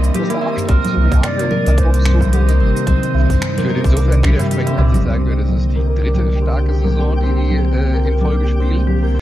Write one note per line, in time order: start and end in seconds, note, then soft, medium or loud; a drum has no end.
0.00 0.10 C2 medium
0.00 0.65 D#3 medium
0.00 0.65 G3 medium
0.00 0.30 A#3 medium
0.00 2.83 A#3 medium
0.00 0.41 C4 medium
0.00 1.66 D4 medium
0.00 5.06 D#4 medium
0.00 0.14 G4 medium
0.00 1.45 A#4 medium
0.00 5.07 D#7 medium
0.00 tabla na medium
0.00 tabla tin soft
0.00 shaker medium
0.14 2.32 G4 medium
0.14 closed hi-hat medium
0.14 low conga medium
0.14 shaker medium
0.30 1.39 A#3 medium
0.30 closed hi-hat soft
0.30 tabla na medium
0.30 shaker soft
0.41 0.68 C4 medium
0.41 tabla na medium
0.41 tabla tin medium
0.57 tabla ge medium
0.57 shaker medium
0.68 0.81 C2 medium
0.68 5.01 C3 medium
0.68 5.01 D#3 medium
0.68 5.01 G3 medium
0.68 2.05 C4 loud
0.68 1.26 A#4 loud
0.68 kick loud
0.68 closed hi-hat medium
0.68 shaker soft
0.85 closed hi-hat soft
0.85 low conga medium
0.85 shaker soft
0.96 1.08 C2 medium
0.96 tabla tin medium
1.11 1.21 C2 medium
1.11 kick loud
1.11 closed hi-hat soft
1.11 tabla ge medium
1.11 shaker medium
1.23 1.80 D5 loud
1.23 finger snap medium
1.23 closed hi-hat medium
1.23 shaker medium
1.39 2.48 A#3 medium
1.39 closed hi-hat soft
1.39 shaker soft
1.51 3.63 A#4 medium
1.51 low conga medium
1.66 2.61 C2 loud
1.66 3.84 D4 medium
1.66 closed hi-hat soft
1.66 shaker medium
1.78 4.51 C5 loud
1.78 kick loud
1.78 closed hi-hat medium
1.78 shaker soft
1.94 closed hi-hat soft
1.94 shaker soft
2.05 2.60 C4 medium
2.05 finger snap medium
2.05 tabla ge medium
2.21 kick medium
2.21 tabla na medium
2.21 low conga medium
2.21 shaker medium
2.32 4.23 G4 medium
2.32 closed hi-hat medium
2.32 shaker medium
2.48 3.57 A#3 medium
2.48 closed hi-hat soft
2.48 shaker soft
2.60 2.72 G1 medium
2.60 2.87 C4 medium
2.77 shaker medium
2.87 2.99 C2 loud
2.87 5.03 C4 medium
2.87 4.67 C4 loud
2.87 kick loud
2.87 closed hi-hat medium
2.87 low conga medium
2.87 shaker medium
3.03 closed hi-hat soft
3.03 shaker soft
3.14 3.26 C2 medium
3.14 tabla tin medium
3.30 3.39 C2 medium
3.30 kick medium
3.30 closed hi-hat soft
3.30 tabla ge medium
3.30 shaker medium
3.42 finger snap medium
3.42 closed hi-hat medium
3.42 shaker soft
3.57 5.75 A#3 medium
3.57 closed hi-hat soft
3.57 tabla tin soft
3.57 low conga medium
3.57 shaker soft
3.69 5.81 A#4 medium
3.84 4.23 C2 loud
3.84 4.78 D4 medium
3.84 kick loud
3.84 closed hi-hat soft
3.84 tabla na medium
3.84 shaker medium
3.97 closed hi-hat medium
3.97 shaker medium
4.12 closed hi-hat soft
4.12 shaker soft
4.23 4.36 C2 loud
4.23 4.51 G4 medium
4.23 finger snap medium
4.23 kick loud
4.23 tabla na medium
4.23 low conga medium
4.39 5.10 G3 medium
4.39 closed hi-hat soft
4.39 tabla na medium
4.39 tabla tin soft
4.39 tabla ge medium
4.39 shaker medium
4.51 6.68 G4 medium
4.51 closed hi-hat medium
4.51 shaker medium
4.66 5.05 C4 medium
4.66 closed hi-hat soft
4.66 high tom medium
4.66 tabla na medium
4.66 shaker soft
4.78 4.95 C2 medium
4.78 6.02 D4 medium
4.78 mid tom medium
4.78 tabla na medium
4.78 tabla tin medium
4.93 5.03 G1 loud
4.93 closed hi-hat soft
4.93 mid tom medium
4.93 tabla ge medium
4.93 low conga medium
4.93 shaker medium
5.05 9.20 C2 medium
5.05 9.20 D3 medium
5.05 9.20 G3 medium
5.05 9.20 A#3 medium
5.05 6.41 C4 medium
5.05 9.20 G4 medium
5.05 9.20 G5 medium
5.05 closed hi-hat medium
5.21 closed hi-hat soft
5.48 closed hi-hat soft
5.48 low conga medium
5.60 closed hi-hat medium
5.76 6.84 A#3 medium
5.76 closed hi-hat soft
5.87 7.99 A#4 medium
6.02 8.20 D4 medium
6.02 closed hi-hat soft
6.14 closed hi-hat medium
6.14 low conga medium
6.30 closed hi-hat soft
6.42 6.95 C4 medium
6.57 closed hi-hat soft
6.69 8.86 G4 medium
6.69 closed hi-hat medium
6.84 7.93 A#3 medium
6.84 closed hi-hat soft
6.84 low conga medium
6.96 7.23 C4 medium
7.23 8.59 C4 medium
7.23 closed hi-hat medium
7.39 closed hi-hat soft
7.50 low conga medium
7.66 closed hi-hat soft
7.78 closed hi-hat medium
7.93 9.02 A#3 medium
7.93 closed hi-hat soft
8.05 9.20 A#4 medium
8.21 9.20 D4 medium
8.21 closed hi-hat soft
8.21 low conga medium
8.32 closed hi-hat medium
8.48 closed hi-hat soft
8.60 9.14 C4 medium
8.75 closed hi-hat soft
8.87 9.20 G4 medium
8.87 closed hi-hat medium
8.87 low conga medium
9.03 9.20 A#3 medium
9.03 closed hi-hat soft
9.14 9.20 C4 medium